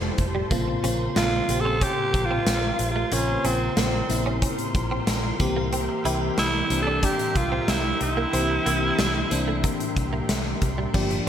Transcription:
Already playing: fm electric piano C3 G3 A3 E4 G4, string machine A4 C5 A5 C6
0.02 muted clean electric guitar stroke
0.18 fingered electric bass F1, kick, closed hi-hat
0.35 clean electric guitar G3
0.50 fingered electric bass A#1, fm electric piano C#3 A#3 C4 F4, clean electric guitar A#3, string machine A#4, kick, closed hi-hat
0.68 muted clean electric guitar stroke
0.83 fingered electric bass A#1, fm electric piano C#3 A#3 C4 F4, clean electric guitar C#4, closed hi-hat
1.16 fingered electric bass A#1, clean electric guitar A#3, alto saxophone F4, snare, closed hi-hat
1.33 muted clean electric guitar stroke
1.48 fingered electric bass A#1, fm electric piano C#3 A#3 C4 G4, closed hi-hat
1.61 alto saxophone A4
1.65 clean electric guitar C#4
1.81 clean electric guitar C#4, alto saxophone G4, kick, closed hi-hat
2.14 fingered electric bass A#1, muted clean electric guitar stroke, kick, closed hi-hat
2.26 alto saxophone F4
2.31 clean electric guitar C4
2.46 fingered electric bass A#1, clean electric guitar C4, snare, closed hi-hat
2.79 fingered electric bass A#1, muted clean electric guitar stroke, closed hi-hat
2.91 alto saxophone F4
2.96 clean electric guitar A3
3.11 fingered electric bass A#1, fm electric piano C#3 A#3 C4 F4, clean electric guitar A#3, alto saxophone C#4, closed hi-hat
3.28 muted clean electric guitar stroke
3.44 fingered electric bass A#1, fm electric piano C#3 A#3 C4 F4, alto saxophone C4, clean electric guitar C#4, closed hi-hat
3.77 fingered electric bass A#1, clean electric guitar A#3, alto saxophone C4, snare, closed hi-hat
3.93 muted clean electric guitar stroke
4.09 fingered electric bass A#1, fm electric piano C#3 A#3 C4 E4, closed hi-hat
4.26 clean electric guitar C#4
4.42 clean electric guitar C#4, kick, closed hi-hat
4.59 closed hi-hat
4.75 fingered electric bass A#1, muted clean electric guitar stroke, kick, closed hi-hat
4.91 clean electric guitar C4
5.07 fingered electric bass A#1, clean electric guitar C4, snare, closed hi-hat
5.24 muted clean electric guitar stroke
5.39 fingered electric bass C2, fm electric piano E3 A#3 C4 G4, string machine E5 G5, kick, closed hi-hat
5.57 clean electric guitar A#3
5.73 clean electric guitar C4, closed hi-hat
5.89 muted clean electric guitar stroke
6.04 fingered electric bass C2, fm electric piano E3 A#3 C4 G4, clean electric guitar E4, closed hi-hat
6.37 fingered electric bass C2, clean electric guitar C4, alto saxophone E4, snare, closed hi-hat
6.54 muted clean electric guitar stroke
6.70 fingered electric bass C2, fm electric piano E3 A#3 C4 D4, closed hi-hat
6.82 alto saxophone A4
6.87 clean electric guitar D4
7.03 clean electric guitar D4, alto saxophone G4, kick, closed hi-hat
7.19 closed hi-hat
7.35 fingered electric bass C2, alto saxophone F4, muted clean electric guitar stroke, kick, closed hi-hat
7.52 clean electric guitar C4
7.68 fingered electric bass C2, clean electric guitar C4, alto saxophone E4, snare, closed hi-hat
8.01 fingered electric bass C2, alto saxophone E4, muted clean electric guitar stroke, closed hi-hat
8.17 clean electric guitar A#3
8.33 fingered electric bass C2, fm electric piano E3 A#3 C4 G4, clean electric guitar C4, closed hi-hat
8.50 muted clean electric guitar stroke
8.65 fingered electric bass C2, fm electric piano E3 A#3 C4 G4, clean electric guitar A#3, closed hi-hat
8.99 fingered electric bass C2, clean electric guitar G3, snare, closed hi-hat
9.15 muted clean electric guitar stroke
9.31 fingered electric bass C2, fm electric piano E3 A#3 C4 D4, closed hi-hat
9.48 clean electric guitar A3
9.64 clean electric guitar A#3, kick, closed hi-hat
9.80 closed hi-hat
9.96 fingered electric bass C2, muted clean electric guitar stroke, kick, closed hi-hat
10.13 clean electric guitar A#3
10.29 fingered electric bass C2, clean electric guitar A3, snare, closed hi-hat
10.45 muted clean electric guitar stroke
10.62 fingered electric bass C2, kick, closed hi-hat
10.78 clean electric guitar G3
10.94 fingered electric bass G1, fm electric piano F3 A#3 D4 G4, clean electric guitar G3, string machine G4 D5 F5 G5, kick, crash
11.11 muted clean electric guitar stroke, closed hi-hat

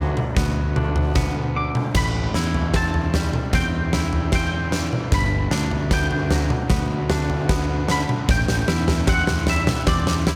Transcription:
Already playing: fingered electric bass D2, clean electric guitar G2 F#3 B3 D4 D5
0.17 mid tom
0.37 fingered electric bass D2, clean electric guitar B3, kick, snare, floor tom
0.76 clean electric guitar D4, floor tom, mid tom
0.96 floor tom
1.15 clean electric guitar B3, kick, snare, mid tom
1.56 clean electric guitar D3 D6
1.75 mid tom
1.95 fingered electric bass A1, clean electric guitar A2 B5, kick, snare, floor tom, crash
2.34 fingered electric bass E2, clean electric guitar E4, snare
2.54 floor tom
2.74 clean electric guitar C4 A5, kick, snare
2.94 floor tom
3.14 clean electric guitar G3, snare, floor tom
3.33 mid tom
3.53 fingered electric bass E2, clean electric guitar C4 G5, kick, snare, floor tom
3.93 clean electric guitar E4, snare, floor tom
4.13 floor tom
4.32 clean electric guitar C4 G5, kick, snare
4.72 clean electric guitar E3, snare
4.93 mid tom
5.12 fingered electric bass G1, clean electric guitar G2 B5, kick, snare, floor tom
5.51 fingered electric bass D2, clean electric guitar D4, snare
5.71 floor tom
5.91 clean electric guitar B3 G5, kick, snare
6.11 floor tom
6.31 clean electric guitar F#3, snare, floor tom
6.50 mid tom
6.70 fingered electric bass D2, clean electric guitar B3, kick, snare, floor tom
7.10 clean electric guitar D4, snare, floor tom
7.30 floor tom
7.49 clean electric guitar B3, kick, snare
7.88 clean electric guitar D3 B5, snare
8.09 mid tom
8.28 fingered electric bass A1, clean electric guitar A2 G5, kick, snare, floor tom
8.48 snare
8.68 fingered electric bass E2, clean electric guitar E4, snare
8.88 snare, floor tom
9.07 clean electric guitar C4 F#5, kick, snare
9.27 snare, floor tom
9.47 clean electric guitar G3 E5, snare, floor tom
9.67 snare, mid tom
9.87 fingered electric bass E2, clean electric guitar C4 D5, kick, snare, floor tom
10.07 snare
10.27 clean electric guitar E4, snare, floor tom

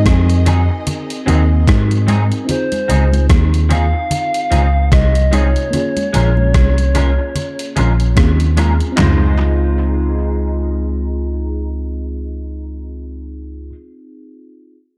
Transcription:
Already playing: fm electric piano C4 D#4 F#4 A#4, string section C4 G#4 D#5, soft synth lead D#5
0.06 tine electric piano F2, kick, cross-stick, closed hi-hat, high conga
0.30 closed hi-hat
0.46 clean electric guitar F#3 C4 D#4 G#4, closed hi-hat, low conga
0.69 muted clean electric guitar stroke
0.87 closed hi-hat, low conga
1.10 closed hi-hat
1.26 tine electric piano D#2, clean electric guitar F#3 C4 D#4 G#4, fm electric piano C4 D#4 F#4 A#4, closed hi-hat, low conga
1.68 tine electric piano G#2, kick, cross-stick, closed hi-hat
1.91 closed hi-hat
2.07 clean electric guitar F#3 C4 D#4 G#4, closed hi-hat, high conga
2.32 closed hi-hat
2.45 fm electric piano C4 D#4 F4, closed hi-hat
2.49 fm electric piano G#4, soft synth lead C5, low conga
2.72 closed hi-hat, high conga
2.88 tine electric piano C#2, clean electric guitar F3 C4 D#4 G#4, closed hi-hat, low conga
3.12 closed hi-hat, high conga
3.30 tine electric piano D#2, kick, cross-stick, closed hi-hat, high conga
3.54 closed hi-hat
3.69 clean electric guitar F3 C4 D#4 G#4, soft synth lead F5, closed hi-hat, low conga
3.93 muted clean electric guitar stroke
4.11 closed hi-hat, low conga
4.34 closed hi-hat
4.51 tine electric piano C#2, clean electric guitar F3 C4 D#4 G#4, closed hi-hat, low conga
4.92 tine electric piano C2, soft synth lead D#5, kick, cross-stick, closed hi-hat
5.15 closed hi-hat
5.31 fm electric piano C3 D#4 F4 G#4, clean electric guitar F3 C4 D#4 G#4, soft synth lead C#5, closed hi-hat, high conga
5.56 closed hi-hat
5.71 fm electric piano A#3 C#4 F4, closed hi-hat, low conga
5.77 fm electric piano G#4
5.97 closed hi-hat, high conga
6.13 tine electric piano A#1, clean electric guitar G#3 C#4 F4 A#4, closed hi-hat, low conga
6.37 high conga
6.54 tine electric piano C2, kick, cross-stick, closed hi-hat, high conga
6.78 closed hi-hat
6.95 clean electric guitar G#3 C#4 F4 A#4, closed hi-hat, low conga
7.18 muted clean electric guitar stroke
7.35 closed hi-hat, low conga
7.59 closed hi-hat
7.76 tine electric piano A#1, clean electric guitar G#3 C#4 F4 A#4, closed hi-hat, low conga
8.00 closed hi-hat
8.16 tine electric piano D#2, fm electric piano C4 C#4 F4 G#4, kick, cross-stick, closed hi-hat
8.40 closed hi-hat
8.57 clean electric guitar G#3 C#4 F4 A#4, closed hi-hat, high conga
8.80 closed hi-hat
8.92 fm electric piano C4 D#4
8.96 tine electric piano C#2, clean electric guitar G#3 D#4 F4, fm electric piano F4, snare, clap, floor tom, low conga
9.02 fm electric piano G#4, clean electric guitar C5

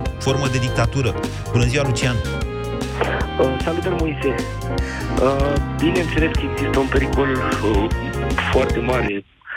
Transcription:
Already playing: string section G4
0.05 fingered electric bass F1, tonewheel organ F3 G#3 D#4 G4, string section G#3 D#4 F4, alto saxophone C5, kick, closed hi-hat
0.27 grand piano G#3 D#4 F4 G4, closed hi-hat
0.45 fingered electric bass G1, snare, closed hi-hat
0.66 fingered electric bass G#1, grand piano F4 A#4, closed hi-hat
0.75 grand piano G#3 D#4 F4 A#4
0.84 fingered electric bass F1, kick, closed hi-hat
1.06 grand piano F4 A#4, closed hi-hat
1.15 grand piano G#3 D#4 F4 A#4
1.23 fingered electric bass G1, snare, closed hi-hat
1.45 fingered electric bass G#1, grand piano F4 A#4, closed hi-hat
1.53 grand piano G#3 D#4 F4 G4
1.62 fingered electric bass A#1, grand piano A#2, string section G#3 A#3 G#4 C5, tonewheel organ G#3 C4 C#4 A#4, kick, closed hi-hat
1.84 grand piano A#3 C4 C#4 G#4, closed hi-hat
2.02 fingered electric bass C2, alto saxophone C5, snare, closed hi-hat
2.24 fingered electric bass C#2, grand piano C#4 D#4, alto saxophone A#4, snare, closed hi-hat
2.33 grand piano A#3 C4 C#4 G4
2.41 fingered electric bass A#1, alto saxophone G#4, kick, closed hi-hat
2.64 grand piano C#4 G#4, closed hi-hat
2.72 grand piano A#3 C4 C#4 G#4
2.80 fingered electric bass C2, alto saxophone G#4, snare, closed hi-hat
3.04 grand piano C#4 F4, alto saxophone G4, closed hi-hat
3.13 grand piano A#3 C4 C#4 G#4
3.20 fingered electric bass D#2, grand piano D#3, tonewheel organ F3 C4 C#4 G4, string section G3 F4, kick, closed hi-hat
3.43 grand piano C4 C#4 F4 G4, closed hi-hat
3.60 fingered electric bass F2, kick, snare, closed hi-hat
3.82 fingered electric bass C#2, grand piano F4 A#4, closed hi-hat
3.90 grand piano C4 C#4 F4 A#4
3.99 fingered electric bass C2, kick, closed hi-hat
4.21 grand piano F4 G4, horn section F4 G4 C5, closed hi-hat
4.30 grand piano C4 C#4 F4 A#4
4.38 fingered electric bass G#1, snare, closed hi-hat
4.61 fingered electric bass A#1, grand piano F4 G4, closed hi-hat
4.69 grand piano C4 C#4 F4 A#4
4.77 fingered electric bass C2, grand piano C3, tonewheel organ D3 A#3 C4 G4, horn section D#4 G4 A#4, kick, crash
4.83 tonewheel organ D#3
4.99 fingered electric bass A#1, horn section A#3 D#4 G4, grand piano D#4 G4, closed hi-hat
5.08 grand piano A#3 C4 D#4 F4
5.17 fingered electric bass G1, kick, snare, closed hi-hat
5.39 horn section A#3 E4 G4, grand piano D#4 A#4, kick, closed hi-hat
5.47 grand piano A#3 C4 D#4 G4
5.56 fingered electric bass C2, grand piano C3, tonewheel organ E3 A#3 C4 G4, kick, closed hi-hat
5.78 grand piano E4 G4, horn section E4 G4 A#4, closed hi-hat
5.87 grand piano A#3 C4 E4 G4
5.95 fingered electric bass A#1, snare, closed hi-hat
6.18 fingered electric bass G1, grand piano A#3 C4 E4 A#4, horn section A#4, kick, closed hi-hat
6.35 fingered electric bass F1, tonewheel organ D#3 G#3 C4 F4, horn section C4 D#4 G#4, kick, closed hi-hat
6.56 fingered electric bass G#1, grand piano F4 G#4, closed hi-hat
6.64 grand piano C4 D#4 F4 A#4
6.74 fingered electric bass C2, horn section D#4 A#4, kick, snare, closed hi-hat
6.95 grand piano F4 A#4, kick, snare, closed hi-hat
7.03 grand piano C4 D#4 F4 G#4
7.13 fingered electric bass F1, tonewheel organ D#3 A3 C4 F4, horn section D#4 A4 C5, kick, closed hi-hat
7.34 horn section D#4 A4 C5, grand piano F4 A4, closed hi-hat
7.43 grand piano C4 D#4 F4 G4
7.52 fingered electric bass G1, snare, closed hi-hat
7.74 fingered electric bass A1, grand piano C4 D#4 F4 C5, kick, closed hi-hat
7.90 fingered electric bass A#1, grand piano A#2, tonewheel organ F3 A#3 C#4 G#4, horn section C#4 F4 A#4, kick, closed hi-hat
8.13 fingered electric bass C#2, horn section C#4 F4 G#4, grand piano F4 G#4, closed hi-hat
8.22 grand piano A#3 C#4 F4 G4
8.30 fingered electric bass F2, kick, snare, closed hi-hat
8.52 horn section C#4 F4 G#4, grand piano F4 G#4, kick, snare, closed hi-hat
8.61 grand piano A#3 C#4 F4 A#4
8.69 fingered electric bass C#2, kick, closed hi-hat
8.91 horn section C#4 F4 A#4, grand piano F4 G#4, closed hi-hat
9.00 grand piano A#3 C#4 F4 G#4

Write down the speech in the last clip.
formă de dictatură? Bună ziua, Lucian! Uh, salutări, Moise! Uh, bineînțeles că există un pericol uh, foarte mare